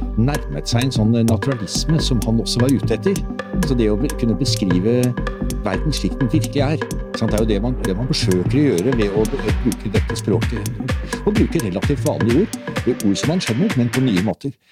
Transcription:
Already playing: G1 G3 G4 D5 D6
0.02 high conga
0.35 cross-stick, closed hi-hat, high conga
0.49 D1
0.72 mid tom, high conga
0.81 cross-stick, closed hi-hat
0.96 F1, mid tom
1.05 high conga
1.28 G2, closed hi-hat
1.42 cross-stick, high conga
1.52 C5, cross-stick
1.75 F1, closed hi-hat, high conga
1.89 cross-stick
1.99 G1, cross-stick
2.22 closed hi-hat, high conga
2.36 D1
2.60 cross-stick, mid tom, high conga
2.69 closed hi-hat
2.83 F1, mid tom
2.92 high conga
3.06 cross-stick
3.16 F1, closed hi-hat
3.30 high conga
3.39 cross-stick
3.53 G1
3.63 G1, cross-stick, closed hi-hat, high conga
4.00 high conga
4.10 cross-stick, closed hi-hat
4.24 D1
4.33 high conga
4.47 mid tom
4.57 closed hi-hat
4.71 F1, cross-stick, mid tom, high conga
5.03 closed hi-hat, high conga
5.17 F1, cross-stick
5.27 cross-stick
5.41 G1, high conga
5.50 G1, closed hi-hat
5.74 G1, cross-stick, riser, high conga
5.97 closed hi-hat
6.11 D1, high conga
6.21 cross-stick
6.35 mid tom
6.44 closed hi-hat, high conga
6.58 F1, mid tom
6.81 cross-stick, high conga
6.91 F1, closed hi-hat
7.14 cross-stick, high conga
7.28 G1, cross-stick
7.38 G1, closed hi-hat
7.52 high conga
7.85 cross-stick, closed hi-hat, high conga
7.99 D1
8.22 mid tom, high conga
8.31 cross-stick, closed hi-hat
8.45 F1, mid tom
8.55 high conga
8.78 closed hi-hat
8.92 F1, cross-stick, high conga
9.02 cross-stick
9.16 D1
9.25 closed hi-hat, high conga
9.39 cross-stick
9.49 G1, kick, cross-stick, clap
9.72 closed hi-hat, high conga
9.86 D1 D5
9.95 kick, clap
10.10 cross-stick, mid tom, high conga
10.19 closed hi-hat
10.33 F1, mid tom
10.42 kick, clap, high conga
10.56 cross-stick
10.66 F1, closed hi-hat
10.80 high conga
10.89 kick, cross-stick, clap
11.03 G1
11.13 G1, cross-stick, closed hi-hat, high conga
11.36 kick, clap
11.50 high conga
11.60 cross-stick, closed hi-hat
11.74 D1
11.83 kick, clap, high conga
11.97 mid tom
12.06 closed hi-hat
12.20 F1, cross-stick, mid tom, high conga
12.30 kick, clap
12.53 closed hi-hat, high conga
12.67 F1, cross-stick
12.77 kick, cross-stick, clap
12.91 G1, high conga
13.00 G1, closed hi-hat
13.24 G1, kick, cross-stick, clap, high conga
13.47 clap, closed hi-hat
13.61 D1, high conga
13.71 kick, cross-stick, clap
13.85 mid tom
13.94 clap, closed hi-hat, high conga
14.08 F1, mid tom
14.17 kick, clap

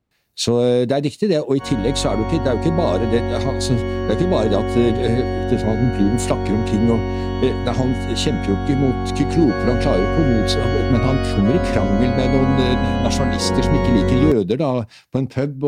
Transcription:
1.59 F#1 F#2 A#3 C#4 F#4
9.47 F#1 F#2 A#3 C#4 F#4 C#5
10.94 D#5
11.43 F1 F2 G#3 B3 C#4 C#5
12.41 B4
13.38 F#1 F#2 F#3 A#3 C#4 A#4
14.00 B4
14.09 A#4
14.18 G#4
14.27 A#4

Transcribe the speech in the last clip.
Så eh, det er riktig, det. Og i tillegg så er det jo ikke, det jo ikke bare det altså, Det er ikke bare det at, det sånn at Blum flakker omkring og det, eh, Han kjemper jo ikke mot kykloper, han klarer ikke å motstå Men han kommer i krangel med noen eh, nasjonalister som ikke liker jøder, da, på en pub.